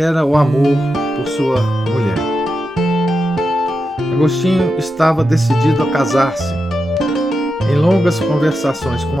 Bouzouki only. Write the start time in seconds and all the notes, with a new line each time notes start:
0.65 F4
0.95 G4
1.26 A#4
1.56 C5
1.86 A#4
2.16 A4
2.46 G4
2.77 A4
3.08 G4
3.37 A4
3.68 G4
3.99 F4
5.50 A4
5.80 A#4
6.10 D5
6.40 E5
6.71 D5
7.01 C5
7.08 A#4
7.15 C5
7.32 A#4
7.61 C5
7.91 A#4
8.21 C5
8.51 A#4
8.82 A4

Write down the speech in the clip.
era o amor por sua mulher. Agostinho estava decidido a casar-se. Em longas conversações com